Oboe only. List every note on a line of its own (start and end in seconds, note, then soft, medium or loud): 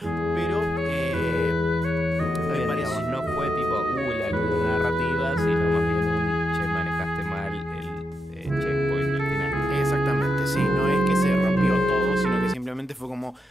0.04 0.79 G#4 medium
0.77 1.15 C#5 medium
1.14 1.86 B4 soft
1.85 2.21 C#5 soft
2.20 2.93 D#5 medium
2.91 3.28 E5 medium
3.27 3.99 D#5 medium
3.98 4.33 C#5 medium
4.33 5.39 B4 medium
5.38 8.15 G#4 medium
8.49 9.15 E4 medium
9.19 9.55 A4 medium
9.54 10.23 G#4 medium
10.22 10.57 B4 medium
10.56 11.24 C5 medium
11.23 11.56 C#5 medium
11.57 12.26 C5 medium
12.25 12.54 A4 medium